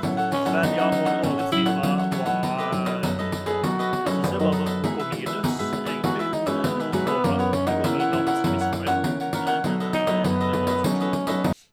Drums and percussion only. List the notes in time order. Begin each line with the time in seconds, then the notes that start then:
0.03 pandeiro
0.19 pandeiro
0.32 pandeiro
0.46 pandeiro
0.63 pandeiro
0.79 pandeiro
0.92 pandeiro
1.06 pandeiro
1.23 pandeiro
1.39 pandeiro
1.52 pandeiro
1.66 pandeiro
1.83 pandeiro
1.99 pandeiro
2.12 pandeiro
2.26 pandeiro
2.43 pandeiro
2.60 pandeiro
2.73 pandeiro
2.86 pandeiro
3.03 pandeiro
3.19 pandeiro
3.32 pandeiro
3.46 pandeiro
3.64 pandeiro
3.80 pandeiro
3.93 pandeiro
4.06 pandeiro
4.24 pandeiro
4.40 pandeiro
4.52 pandeiro
4.67 pandeiro
4.84 pandeiro
4.99 pandeiro
5.12 pandeiro
5.26 pandeiro
5.44 pandeiro
5.60 pandeiro
5.73 pandeiro
5.86 pandeiro
6.04 pandeiro
6.20 pandeiro
6.33 pandeiro
6.47 pandeiro
6.64 pandeiro
6.80 pandeiro
6.93 pandeiro
7.07 pandeiro
7.24 pandeiro
7.40 pandeiro
7.53 pandeiro
7.67 pandeiro
7.84 pandeiro
8.00 pandeiro
8.13 pandeiro
8.27 pandeiro
8.44 pandeiro
8.60 pandeiro
8.73 pandeiro
8.87 pandeiro
9.04 pandeiro
9.20 pandeiro
9.33 pandeiro
9.47 pandeiro
9.64 pandeiro
9.80 pandeiro
9.93 pandeiro
10.07 pandeiro
10.24 pandeiro
10.40 pandeiro
10.53 pandeiro
10.67 pandeiro
10.84 pandeiro
11.00 pandeiro
11.13 pandeiro
11.27 pandeiro
11.44 pandeiro